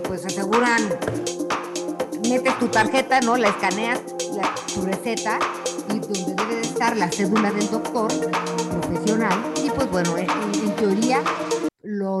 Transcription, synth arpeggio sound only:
X:1
M:4/4
L:1/16
Q:1/4=123
K:Fm
V:1 name="Synth arpeggio sound"
E c E E c E E c E E c E E c E E | c E E c E E c E E c E E c E E c | E E c E E c E E c E E c E E c E | E B E E B E E B E E B E E B E E |
B E E B E E B E E B E E B E E B | E E B E E B E E B E E B E E B E |]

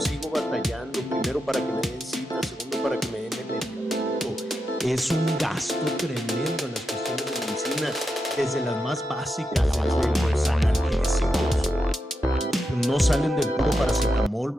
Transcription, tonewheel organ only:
X:1
M:4/4
L:1/16
Q:"Swing 16ths" 1/4=101
K:Ddor
V:1 name="Tonewheel organ"
z2 [CEFA]2 z3 [CEFA] z2 [CEFA]2 z3 [CEFA] | z2 [CEA]2 z3 [CEA] z2 [CEA]2 z3 [CEA] | z2 [CEFA]2 z2 [CEFA]2 z2 [CEFA]2 z2 [CEFA]2 | [B,EFA]2 [B,EFA]2 [B,EFA]2 [B,EFA]2 [B,EFA]2 [B,EFA]2 [B,EFA]2 [B,EFA]2 |
z2 [CEFA]2 z3 [CEFA]2 z [CEFA] [CEFA]4- [CEFA] | z2 [CEGB]2 z3 [CEGB]2 z [CEGB] [CEGB]4- [CEGB] |]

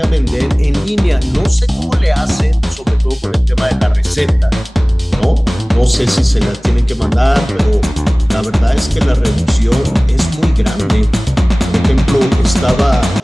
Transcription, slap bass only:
X:1
M:4/4
L:1/16
Q:"Swing 16ths" 1/4=127
K:Ddor
V:1 name="Slap bass" clef=bass
D,, z D,, D,,2 z G,, z D,,3 A,,, z2 C,, E,, | C,, z C,, C,,2 z E,, z4 G,, z2 A,, C,, | F,, z F,, F,,2 z A,, z F,,3 F,,, z2 F,, A,, | G,, z G,, G,,2 z B,, z4 D,, z2 E, G,, |
D,, z D,, D,,2 z G,, z D,,3 A,,, z2 C,, E,, | C,, z C,, C,,2 z E,, z4 G,, z2 A,, C,, | F,, z F,, F,,2 z A,, z F,,3 F,,, z2 F,, A,, |]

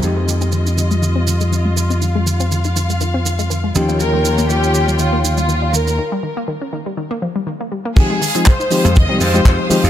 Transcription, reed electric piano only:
X:1
M:4/4
L:1/16
Q:"Swing 16ths" 1/4=121
K:Fm
V:1 name="Reed electric piano"
[F,A,CEG]16- | [F,A,CEG]12- [F,A,CEG]2 [F,B,DEG]2- | [F,B,DEG]16 | z16 |
[F,A,CEG]2 z [F,A,CEF] z2 [F,A,CEG] z2 [F,A,CEG]2 [F,A,CEG]3 [F,A,CEG]2 |]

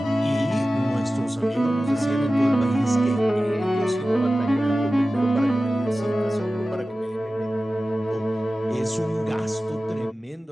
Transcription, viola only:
X:1
M:3/4
L:1/16
Q:1/4=131
K:A
V:1 name="Viola"
C4 C6 z2 | A, B,3 C D3 C2 B,2 | C B,3 A, G,3 F,4 | A, B,3 C D3 C2 B,2 |
C B,3 A, G,3 F,4 | A,12- | A,12 |]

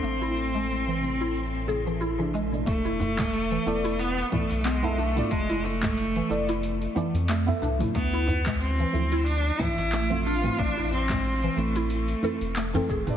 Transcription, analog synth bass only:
X:1
M:4/4
L:1/16
Q:"Swing 16ths" 1/4=91
K:Am
V:1 name="Analog synth bass" clef=bass
A,,,16 | E,,,4- E,,, z E,,,3 z2 B,,,4 z | F,,,4- F,,, z F,,,3 z2 F,,2 z C,, z | D,,4- D,, z D,,3 z2 A,,,4 z |
A,,,4- A,,, z A,,,3 z2 E,,,2 z E,,, z |]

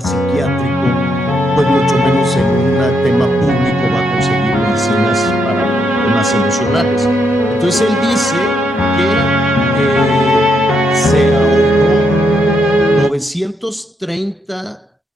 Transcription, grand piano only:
X:1
M:12/8
L:1/8
Q:3/8=56
K:F#m
V:1 name="Grand piano" clef=bass
F,, C, B,, C, C C, F,, C B, C, C C, | G,, G, F, G, B, G, G,, B, A, G, B, G, | F,, C, B,, C, A, C, E,, E, D, E, G, E, |]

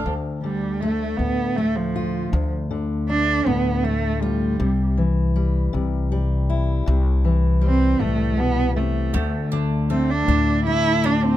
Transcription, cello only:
X:1
M:6/8
L:1/16
Q:3/8=53
K:Ddor
V:1 name="Cello"
z2 G,2 A,2 B,2 A, F,3- | F, z3 D2 B,2 A,2 G,2- | G,2 z8 z2 | z4 C2 A,2 B,2 A,2- |
A,2 z2 C D3 E2 D C |]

